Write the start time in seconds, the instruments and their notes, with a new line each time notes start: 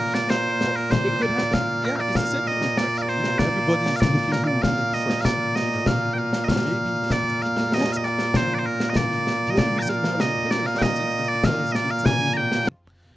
Already playing: bagpipes A#2 A#3 A#4
0.14 bagpipes D5, snare
0.30 bagpipes C5, snare
0.61 snare
0.76 bagpipes A#4, snare
0.91 bagpipes C5, concert bass drum, snare
1.22 bagpipes D5
1.38 snare
1.54 bagpipes F5, concert bass drum, snare
1.85 bagpipes A#4
1.96 bagpipes F5
2.00 bagpipes D5
2.15 bagpipes F5, concert bass drum, snare
2.46 bagpipes D#5, snare
2.62 snare
2.77 bagpipes D5, snare
2.98 bagpipes F5
3.02 bagpipes D5
3.08 bagpipes C5, snare
3.24 snare
3.39 bagpipes D5, concert bass drum, snare
3.86 snare
3.96 bagpipes F5
4.00 bagpipes D5, concert bass drum, snare
4.17 snare
4.32 bagpipes A#4, snare
4.44 bagpipes D5 F5
4.62 bagpipes F5, concert bass drum, snare
4.94 bagpipes D#5, snare
5.10 snare
5.21 bagpipes F5
5.25 bagpipes D5, concert bass drum, snare
5.56 bagpipes D#5, snare
5.71 snare
5.86 bagpipes F5, concert bass drum, snare
6.14 bagpipes G5
6.18 bagpipes F5
6.33 snare
6.44 bagpipes D#5
6.48 bagpipes F5, concert bass drum, snare
7.10 bagpipes D5, concert bass drum, snare
7.41 bagpipes F5, snare
7.57 snare
7.72 bagpipes D#5, snare
7.92 bagpipes F5
7.97 bagpipes D#5
8.03 bagpipes D5, snare
8.19 snare
8.34 bagpipes C5, concert bass drum, snare
8.54 bagpipes D5
8.59 bagpipes C5
8.66 bagpipes A#4
8.80 snare
8.90 bagpipes D#5
8.96 bagpipes D5, concert bass drum, snare
9.11 snare
9.27 snare
9.51 bagpipes D#5
9.58 bagpipes D5, concert bass drum, snare
9.79 bagpipes G5 A#5
9.89 bagpipes F5, snare
10.04 snare
10.20 bagpipes D#5, snare
10.51 bagpipes D5, snare
10.66 bagpipes F5, snare
10.79 bagpipes D#5 G5, concert bass drum, snare
11.29 bagpipes D5
11.44 bagpipes F5, concert bass drum, snare
11.72 bagpipes D5 D#5, snare
11.91 bagpipes F5
12.06 bagpipes G#5, concert bass drum, snare
12.33 bagpipes G5 A#5
12.52 snare